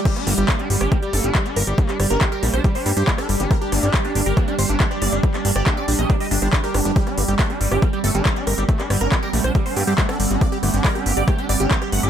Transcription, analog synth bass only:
X:1
M:4/4
L:1/16
Q:1/4=139
K:Cdor
V:1 name="Analog synth bass" clef=bass
z2 G,,, G,,, z2 G,,, G,,, z2 G,,, G,,, z2 G,,, G,,, | z2 G,,, G,,, z2 B,,, B,,, z2 G,, G,, z2 G,,, G,,, | z2 G,,, G,,, z2 G,,, G,,, z2 G,,, G,,, z2 G,,, G,,, | z2 G,,, G,,, z2 B,,, B,,, z2 G,,, G,,, z2 G,,, G,,, |
z2 G,,, G,,, z2 G,,, G,,, z2 G,,, G,,, z2 G,,, G,,, | z2 G,,, G,,, z2 B,,, B,,, z2 G,, G,, z2 G,,, G,,, | z2 G,,, G,,, z2 G,,, G,,, z2 G,,, G,,, z2 G,,, G,,, |]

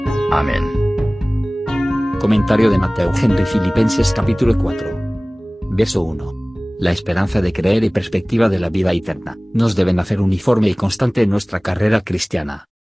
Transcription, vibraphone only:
X:1
M:7/8
L:1/8
Q:1/4=128
K:Ab
V:1 name="Vibraphone"
A2 C A2 C A | D2 B D2 B D | B2 D B2 D A | C2 A C2 A C |
A2 C A2 C A | [A,CEA]6- [A,CEA]- | [A,CEA]6- [A,CEA] |]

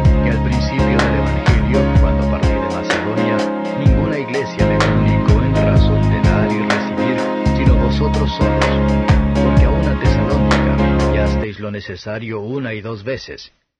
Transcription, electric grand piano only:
X:1
M:4/4
L:1/16
Q:"Swing 16ths" 1/4=63
K:Ab
V:1 name="Electric grand piano"
[A,DEFc] z2 [A,DEFc]4 [A,DEFd]3 [A,DEFc]3 [A,DEFc]3 | [A,CEFc] z2 [A,CEFc]4 [A,CEFe]3 [A,CEFc]3 [A,CEFc]3 | [A,DEFc] z2 [A,DEFc]4 [A,DEFd]3 [A,DEFc]3 [A,DEFc]3 |]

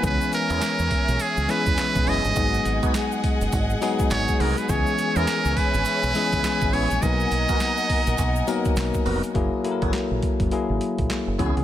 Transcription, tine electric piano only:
X:1
M:4/4
L:1/8
Q:"Swing 16ths" 1/4=103
K:C#dor
V:1 name="Tine electric piano"
[E,G,B,CG]3 z2 [E,G,B,CG]3 | [F,G,B,DG]3 z2 [F,G,B,DG]3 | [E,G,B,CG]3 z2 [E,G,B,CG]3 | [F,A,B,DA]3 z2 [F,A,B,DA]3 |
[F,A,EG] [F,A,E=A^A]3 [F,A,EG]3 [E,B,CFG] |]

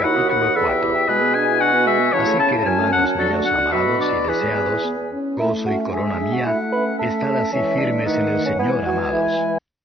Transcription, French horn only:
X:1
M:2/4
L:1/16
Q:1/4=113
K:Edor
V:1 name="French horn"
^D F D F E G E G | [K:A] G, B, D E D B, G, B, | E, A, C E F, A, C F | F, A, D F F, B, D F |
E, G, B, E B,2 C2 | A,4 G,4 | A,4 A,4 | E,4 ^D,4 |
E,4 E,4 |]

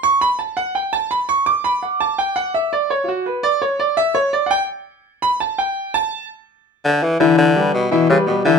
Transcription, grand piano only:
X:1
M:4/4
L:1/8
Q:1/4=168
K:Edor
V:1 name="Grand piano"
c' b a f g a b c' | d' b f a g f e d | c [=F^F] B d c d e c | d [fg] z3 b a g- |
g a2 z4 z | [E,Ee]2 [G,GB]2 [E,Ee] [G,GB] [G,GB] [E,Ee] |]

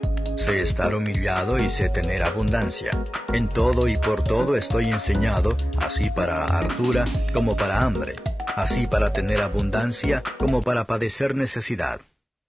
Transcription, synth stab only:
X:1
M:4/4
L:1/16
Q:"Swing 16ths" 1/4=135
K:G#dor
V:1 name="Synth stab"
z6 z [G,B,FA] z6 [G,B,FA] z | z6 z [G,B,FA] z2 [G,B,FA] z2 [G,B,FA] z2 | z6 z [E,CDB] z6 [E,CDB] z | z6 z [E,CDB] z3 [E,CDd] z4 |
z6 z [G,B,FA] z6 [G,B,FA] z | z6 z [G,B,FA] z2 [G,B,FA] z2 [G,B,FA] z2 |]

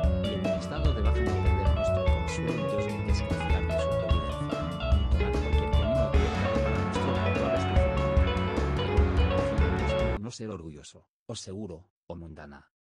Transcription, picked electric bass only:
X:1
M:5/4
L:1/16
Q:1/4=148
K:F#m
V:1 name="Picked electric bass" clef=bass
F,,2 z F,2 F,, z C,, z C,,3 F,,2 F,,2 A,,, z F,, z | E,,2 z E,2 C, z G,, z G,,3 E,,2 E,,2 E,, z A,,, z | D,,2 z D,2 =F,, z B,,, z B,,,3 D,,2 D,,2 A,,, z C,, z | F,, z F,, z C,,2 F,, z F,,2 F,,2 C,, z F,,2 C,, z C,, z |
F,, z F,, z C,,2 F,, z F,,2 F,,2 C,, z F,,2 C,, z B,,, z |]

